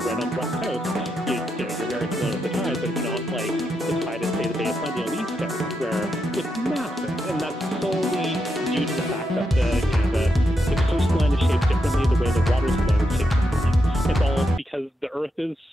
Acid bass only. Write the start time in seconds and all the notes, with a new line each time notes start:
0.21 B3
0.32 E3
0.53 E3
0.64 F#4
0.85 F#3
0.95 G3
1.06 E3
1.16 E3
1.27 B3
1.59 F#3
1.90 B3
2.01 E3
2.11 G3
2.22 D3
2.33 F#3
2.43 F#3
2.54 F#3
2.64 E4
2.75 E3
2.85 E3
2.96 B3
3.28 F#3
3.59 B3
3.70 E3
3.91 E3
4.02 F#4
4.23 F#3
4.33 G3
4.44 E3
4.54 E3
4.65 B3
4.97 F#3
5.28 B3
5.39 E3
5.60 E3
5.71 F#4
5.92 F#3
6.02 G3
6.13 E3
6.23 E3
6.34 B3
6.66 F#3
6.97 B3
7.08 E3
7.29 E3
7.40 F#4
7.61 F#3
7.71 G3
7.82 E3
7.92 E3
8.03 B3
8.35 F#3
8.66 B3
8.77 E3
8.98 E3
9.09 F#4
9.30 F#3
9.40 G3
9.51 E3
9.62 E3
9.72 B3
10.04 F#3
10.35 B3
10.46 E3
10.67 E3
10.78 F#4
10.99 F#3
11.09 G3
11.20 E3
11.31 E3
11.41 B3
11.73 F#3
12.04 B3
12.15 E3
12.36 E3
12.47 F#4
12.68 F#3
12.78 G3
12.89 E3
13.00 E3
13.10 B3
13.42 F#3
13.73 B3
13.84 E3
14.05 E3
14.16 F#4
14.37 F#3
14.47 G3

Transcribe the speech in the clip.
Mm-hmm. Right on the west coast, you, you know, you're very familiar with the tide, but it's not like the tide at say the Bay of Fundy on the east coast, where it's massive, and that's solely due to the fact that the you know the the coastline is shaped differently, the way the water is flowing is shaped differently. It's all because the Earth is,